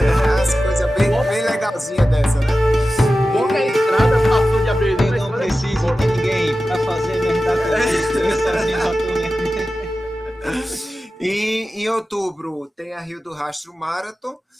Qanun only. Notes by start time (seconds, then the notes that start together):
Already playing: A4
0.38 C5
0.48 D5
2.42 A#4
2.48 A4
2.74 A4
2.99 G4
3.68 A#4
3.75 A4
6.01 A4
6.08 A4
6.18 A4
6.24 A4
6.32 A4
6.38 A4
6.47 A4
6.53 A4
6.60 A4
6.67 A4
6.75 A4
6.83 A4
6.90 A4
6.98 A4
7.04 A4
7.13 A4
7.22 A4
7.29 A4
7.35 A4
7.42 A4
7.49 A4
7.56 A4
7.64 A4
7.72 A4
7.80 A4
7.87 A4
7.94 A4
8.03 A4
8.10 A4
8.18 A4
8.23 A4
8.31 A4
8.38 A4
8.47 A4
8.53 A4
8.61 A4
8.69 A4
8.78 A4
8.84 A4
8.92 A4
8.99 A4
9.08 A4
9.15 A4
9.23 A4
9.31 A4
9.38 A4
9.45 A4
9.52 A4
9.59 A4
9.67 A4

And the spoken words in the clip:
As coisas bem, bem legalzinhas dessa, né? O bom e... é que a estrada passou de abrir Eu não preciso de ninguém para fazer merda comigo. Eu sozinho já tô mesmo. em, em outubro tem a Rio do Rastro Marathon.